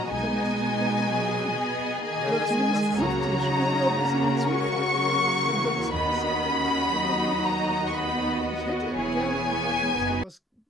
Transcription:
Already playing: viola section F#3, violin section A#5
0.10 double bass section B1, cello section B2, viola section G#3 B3, violin section D#4 D#5 G#5
0.59 violin section D#4
1.08 viola section F#3, violin section G#4
1.55 viola section B3
2.02 cello section D#3, viola section A#3, violin section G#5
2.50 viola section G#3
2.98 double bass section C#2, cello section C#3, viola section F#3 A#3, violin section F#4 C#5 A#5
3.49 viola section D#4
3.97 viola section A#3 C#4, violin section F#4 A#4
4.47 viola section G#3, violin section C#6
4.95 viola section F#3 A#3, violin section A#4
5.44 viola section E3
5.92 double bass section D#2, cello section D#2, viola section D#3 B3, violin section F#4 D#5 B5
6.42 viola section C#4
6.93 viola section F#3 D#4
7.44 violin section A#5
7.87 violin section C#6
7.95 viola section B3 D#4, violin section B5
8.46 viola section F#4
8.95 double bass section E1, cello section E2, viola section E4, violin section G#4 C#5 G#5
9.46 viola section E4
9.96 double bass section F#1, cello section F#2, viola section D#4, violin section F#4 B4

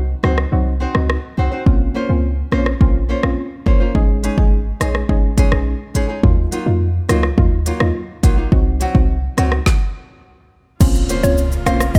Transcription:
Already playing: 808-style bass C2
0.23 808-style bass C#2, synth stab F#3 C4 D#4 F#4, nylon-string guitar C4 D#4 F#4 C5, cross-stick
0.38 cross-stick
0.52 808-style bass C2, synth stab F#3 C4 D#4 F#4
0.80 nylon-string guitar C4 D#4 F#4 C5
0.95 808-style bass C#2, synth stab F#3 C4 D#4 F#4, cross-stick
1.10 cross-stick
1.37 808-style bass C2, nylon-string guitar C4 D#4 F#4 C5
1.52 nylon-string guitar C4 D#4 F#4 C5
1.66 808-style bass A#1, synth stab A#3 C4 C#4 F4, kick
1.94 nylon-string guitar A#3 C#4 F4 C5
2.09 808-style bass C#2, synth stab A#3 C4 C#4 F4
2.52 808-style bass A#1, nylon-string guitar A#3 C#4 F4 C5, synth stab A#3 C4 C#4 F4, cross-stick
2.66 cross-stick
2.80 808-style bass A#1, synth stab A#3 C4 C#4 F4, kick
3.09 nylon-string guitar A#3 C#4 F4 C5
3.23 808-style bass A#1, synth stab A#3 C4 C#4 F4, cross-stick
3.66 808-style bass F#1, nylon-string guitar A#3 C#4 F4 C5, kick
3.80 nylon-string guitar A#3 C#4 F4 C5
3.95 808-style bass G#1, synth stab G#3 C#4 D#4 G#4, kick
4.23 nylon-string guitar G#3 C#4 D#4 G#4, closed hi-hat
4.38 808-style bass G#1, synth stab G#3 C#4 D#4 G#4, kick
4.80 808-style bass A#1, nylon-string guitar G#3 C#4 D#4 G#4, synth stab G#3 C#4 D#4 G#4, cross-stick, closed hi-hat
4.95 cross-stick
5.09 808-style bass G#1, synth stab G#3 C#4 D#4 G#4, kick
5.37 nylon-string guitar G#3 C#4 D#4 G#4, kick, closed hi-hat
5.52 808-style bass A#1, synth stab G#3 C#4 D#4 G#4, cross-stick
5.94 808-style bass G#1, nylon-string guitar G#3 C#4 D#4 G#4, closed hi-hat
6.09 nylon-string guitar G#3 C#4 D#4 G#4
6.23 808-style bass D#2, synth stab F#3 A#3 D#4 F4, kick
6.51 nylon-string guitar F#3 A#3 D#4 F4, closed hi-hat
6.66 808-style bass F2, synth stab F#3 A#3 D#4 F4
7.09 808-style bass C#2, nylon-string guitar F#3 A#3 D#4 F4, synth stab F#3 A#3 D#4 F4, cross-stick, closed hi-hat
7.23 cross-stick
7.37 808-style bass D#2, synth stab F#3 A#3 D#4 F4, kick
7.66 nylon-string guitar F#3 A#3 D#4 F4, closed hi-hat
7.80 808-style bass D#2, synth stab F#3 A#3 D#4 F4, cross-stick
8.23 808-style bass A#1, nylon-string guitar F#3 A#3 D#4 F4, kick, closed hi-hat
8.37 nylon-string guitar F#3 A#3 D#4 F4
8.52 808-style bass C2, synth stab F#3 C4 D#4 F#4, kick
8.80 nylon-string guitar F#3 C4 D#4 F#4, closed hi-hat
8.95 808-style bass C2, synth stab F#3 C4 D#4 F#4, kick
9.37 808-style bass C#2, nylon-string guitar F#3 C4 D#4 F#4, synth stab F#3 C4 D#4 F#4, cross-stick, closed hi-hat
9.52 cross-stick
9.66 kick, snare
10.80 808-style bass A#1, string section C#3 A#3 F4, synth stab A#3 C4 C#4 F4, kick, crash, impact, shaker, maracas
10.95 maracas, shaker
11.09 nylon-string guitar A#3 C#4 F4 C5, closed hi-hat, maracas, shaker
11.23 808-style bass C#2, synth stab A#3 C4 C#4 F4, synth pluck C#5, maracas, shaker
11.38 shaker, maracas
11.52 maracas, shaker
11.66 808-style bass A#1, nylon-string guitar A#3 C#4 F4 C5, synth stab A#3 C4 C#4 F4, synth pluck F5, cross-stick, closed hi-hat, maracas, shaker
11.80 cross-stick, maracas, shaker
11.95 808-style bass A#1, synth stab A#3 C4 C#4 F4, synth pluck D#5, kick, maracas, shaker

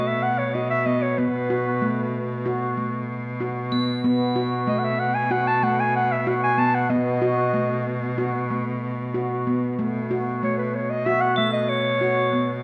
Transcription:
Already playing: cello B2, handpan A3, crotales A7
0.07 clarinet E5
0.23 clarinet F#5
0.38 clarinet C#5
0.54 handpan F#4, clarinet D#5
0.70 clarinet E5
0.86 handpan B3, clarinet D#5
1.02 clarinet C#5
1.18 handpan B3, clarinet B4
1.50 handpan F#4
1.82 handpan A3
2.46 handpan F#4
2.77 handpan A3
3.40 handpan F#4
3.72 handpan B3, crotales B7
4.04 cello B2, handpan B3
4.36 handpan F#4
4.67 handpan A3, clarinet D#5
4.78 clarinet F#5
4.84 clarinet E5
4.99 clarinet F#5
5.14 clarinet G#5
5.31 handpan F#4, clarinet F#5
5.47 clarinet A5
5.63 handpan A3, clarinet F#5
5.80 clarinet G#5
5.96 clarinet F#5
6.12 clarinet E5
6.27 handpan F#4, clarinet F#5
6.43 clarinet G#5
6.58 handpan B3, clarinet A5
6.74 clarinet F#5
6.90 handpan B3, clarinet D#5
7.22 handpan F#4
7.54 handpan A3
8.18 handpan F#4
8.50 handpan A3
9.14 handpan F#4
9.47 handpan B3
9.79 cello B2, handpan A3
10.11 handpan F#4
10.43 handpan A3, clarinet C#5
10.58 clarinet B4
10.75 clarinet C#5
10.90 clarinet D#5
11.06 handpan F#4, clarinet E5
11.21 clarinet F#5
11.36 handpan A3, clarinet E5, crotales A7
11.53 clarinet D#5
11.69 clarinet C#5
12.01 handpan F#4
12.33 handpan B3

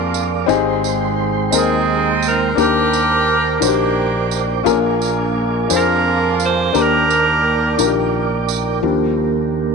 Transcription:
Already playing: fretless electric bass F2, grand piano A#2 A#3 D4 F4 G4 G#4 A#4, saxophone section D4 F4 A#4, tonewheel organ A#4 D5 F5 D6
0.14 tambourine
0.46 fretless electric bass G#1, grand piano G#2 C4 D#4 G4 G#4, tonewheel organ G#3 C5 G5 C6, tambourine
0.84 tambourine
1.51 fretless electric bass D#2, grand piano C4 D#4 A#4 G5, saxophone section C4 D#4 G#4, tambourine
2.22 saxophone section A#4, tambourine
2.55 fretless electric bass D#2, grand piano D#3 A#3 D4 G4 A#4, saxophone section D4 G4 A#4, tonewheel organ A#4 G5 D6, tambourine
2.93 tambourine
3.60 fretless electric bass A#1, grand piano D#3 D4 F#4 C5, saxophone section A#3 D4, tambourine
3.64 saxophone section G4
3.68 grand piano G4
4.31 tambourine
4.63 fretless electric bass A#1, grand piano A#2 C#4 F4 G#4 A#4, tonewheel organ F5 G#5, tambourine
4.70 grand piano D4
5.02 tambourine
5.67 fretless electric bass F2, grand piano D4 F4 G#4 C5, tambourine
5.72 saxophone section D4 F4 A#4
6.40 saxophone section C5, tambourine
6.72 fretless electric bass D#2, grand piano D#3 A#3 D4 G4 A#4, tonewheel organ A#4 D5 G5, tambourine
6.76 saxophone section D4 G4 A#4
7.10 tambourine
7.77 fretless electric bass A#1, grand piano D#3 D4 F4 A#4, tambourine
7.85 grand piano G4
8.49 tambourine
8.82 fretless electric bass D#2, tonewheel organ D#3 A#3 D4 G4 A#4, grand piano F3 G3 D4

